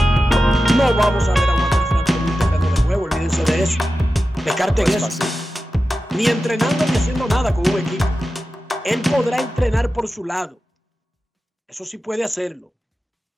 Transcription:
Already playing: A#2 G#3 G#4 C#5
0.00 F1
0.16 kick, darbuka tek
0.30 A#2 G#3 A#4, closed hi-hat, darbuka tek
0.36 C5
0.51 A#1, snare, darbuka tek
0.66 A#4, closed hi-hat, darbuka tek
0.70 snare
0.87 closed hi-hat, darbuka tek
1.02 closed hi-hat, darbuka tek
1.21 kick, darbuka tek
1.36 C#5, kick, closed hi-hat, darbuka tek
1.56 snare, darbuka tek
1.72 kick, closed hi-hat, darbuka tek
1.91 kick, darbuka tek
2.06 snare, closed hi-hat, darbuka tek
2.26 snare, darbuka tek
2.41 F2, kick, closed hi-hat, darbuka tek
2.61 snare, darbuka tek
2.76 A#1, closed hi-hat, darbuka tek
2.95 darbuka tek
3.11 D#2, closed hi-hat, darbuka tek
3.30 snare, darbuka tek
3.45 snare, closed hi-hat, darbuka tek
3.64 darbuka tek
3.80 closed hi-hat, darbuka tek
4.00 kick, darbuka tek
4.16 kick, closed hi-hat, darbuka tek
4.35 snare, darbuka tek
4.50 closed hi-hat, darbuka tek
4.69 kick, darbuka tek
4.86 snare, closed hi-hat, darbuka tek
5.04 darbuka tek
5.21 snare, open hi-hat, darbuka tek
5.39 darbuka tek
5.55 closed hi-hat, darbuka tek
5.73 kick, darbuka tek
5.90 closed hi-hat, darbuka tek
6.10 snare, darbuka tek
6.25 snare, closed hi-hat, darbuka tek
6.44 closed hi-hat, darbuka tek
6.60 snare, closed hi-hat, darbuka tek
6.69 snare, closed hi-hat
6.79 snare, closed hi-hat, darbuka tek
6.87 snare, closed hi-hat
6.95 kick, closed hi-hat, darbuka tek
7.15 snare, darbuka tek
7.30 kick, closed hi-hat, darbuka tek
7.49 kick, darbuka tek
7.65 snare, closed hi-hat, darbuka tek
7.85 snare, darbuka tek
8.00 kick, closed hi-hat, darbuka tek
8.20 snare, darbuka tek
8.36 closed hi-hat, darbuka tek
8.54 darbuka tek
8.70 closed hi-hat, darbuka tek
8.89 snare, darbuka tek
9.04 snare, closed hi-hat, darbuka tek
9.24 darbuka tek
9.38 closed hi-hat, darbuka tek
9.58 kick, darbuka tek
9.74 kick

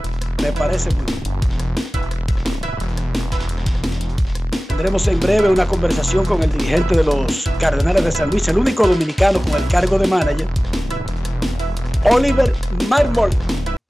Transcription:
0.04 E1, closed hi-hat
0.13 closed hi-hat
0.22 cross-stick, closed hi-hat
0.39 E1, snare, closed hi-hat
0.56 E4 B4 E5, open hi-hat
0.73 closed hi-hat
0.82 cross-stick, closed hi-hat
0.91 kick, closed hi-hat
0.99 cross-stick, closed hi-hat
1.08 snare, closed hi-hat
1.25 F#1, closed hi-hat
1.42 E1, kick, closed hi-hat
1.51 snare
1.60 cross-stick, closed hi-hat
1.77 snare, closed hi-hat
1.85 snare
1.94 E1 E4 B4 E5, kick, closed hi-hat
2.03 closed hi-hat
2.11 cross-stick, closed hi-hat
2.28 kick, closed hi-hat
2.37 cross-stick, snare
2.46 snare, closed hi-hat
2.63 E4 B4 E5, cross-stick, closed hi-hat
2.80 E1, closed hi-hat
2.89 closed hi-hat
2.97 cross-stick, closed hi-hat
3.15 E1, snare, closed hi-hat
3.32 E4 B4 E5, kick, snare, closed hi-hat, open hi-hat
3.41 snare, closed hi-hat
3.49 closed hi-hat
3.58 cross-stick, snare
3.66 kick, snare, closed hi-hat
3.75 cross-stick, snare
3.84 snare, closed hi-hat
3.92 snare, closed hi-hat
4.01 snare, closed hi-hat
4.09 closed hi-hat
4.18 E1, kick, closed hi-hat
4.27 snare
4.35 cross-stick, closed hi-hat
4.53 snare, closed hi-hat
4.61 snare
4.70 E1 E4 B4 E5, kick, closed hi-hat
4.78 closed hi-hat
4.87 cross-stick, closed hi-hat
5.04 kick, closed hi-hat
5.13 cross-stick, snare
5.22 snare, closed hi-hat
5.39 E4 B4 E5, cross-stick, closed hi-hat
5.56 E1, closed hi-hat
5.65 closed hi-hat
5.73 cross-stick, closed hi-hat
5.91 E1, snare, closed hi-hat
6.08 E4 B4 E5, open hi-hat
6.25 closed hi-hat
6.34 cross-stick, closed hi-hat
6.42 kick, closed hi-hat
6.51 D#1, cross-stick, closed hi-hat
6.60 snare, closed hi-hat
6.77 F#1 E4 B4 E5, closed hi-hat
6.94 E1, kick, closed hi-hat
7.03 snare
7.11 cross-stick, closed hi-hat
7.28 snare, closed hi-hat
7.37 snare
7.46 E1 E4 B4 E5, kick, closed hi-hat
7.54 closed hi-hat
7.63 cross-stick, closed hi-hat
7.80 kick, closed hi-hat
7.89 cross-stick, snare
7.97 snare, closed hi-hat
8.15 E4 B4 E5, cross-stick, closed hi-hat
8.32 E1, closed hi-hat
8.40 closed hi-hat
8.49 cross-stick, closed hi-hat
8.66 snare, closed hi-hat
8.84 E4 B4 E5, kick, snare, closed hi-hat, open hi-hat
8.92 snare, closed hi-hat
9.01 snare, closed hi-hat
9.09 cross-stick, snare, closed hi-hat
9.18 kick, snare, closed hi-hat
9.27 cross-stick, snare, closed hi-hat
9.31 snare, closed hi-hat
9.35 B1, snare, closed hi-hat
9.44 kick, snare
9.53 E4 B4 E5, closed hi-hat
9.58 snare
9.70 E1, kick, closed hi-hat, crash
9.78 snare
9.87 cross-stick, closed hi-hat
10.04 snare, closed hi-hat
10.13 snare
10.22 E1 E4 B4 E5, kick, closed hi-hat
10.30 closed hi-hat
10.39 cross-stick, closed hi-hat
10.56 kick, closed hi-hat
10.65 cross-stick, snare
10.73 snare, closed hi-hat
10.91 E4 B4 E5, cross-stick, closed hi-hat
11.08 E1, closed hi-hat
11.16 closed hi-hat
11.25 cross-stick, closed hi-hat
11.42 E1, snare, closed hi-hat
11.59 E4 B4 E5, open hi-hat
11.77 closed hi-hat
11.85 cross-stick, closed hi-hat
11.94 kick, closed hi-hat
12.03 cross-stick, closed hi-hat
12.11 snare, closed hi-hat
12.28 F#1 E4 B4 E5, closed hi-hat
12.46 E1, kick, closed hi-hat
12.54 snare
12.63 cross-stick, closed hi-hat
12.80 snare, closed hi-hat
12.89 snare
12.97 E1 E4 B4 E5, kick, closed hi-hat
13.06 closed hi-hat
13.15 cross-stick, closed hi-hat
13.32 kick, closed hi-hat
13.40 cross-stick, snare
13.49 snare, closed hi-hat
13.66 E4 B4 E5, cross-stick, closed hi-hat

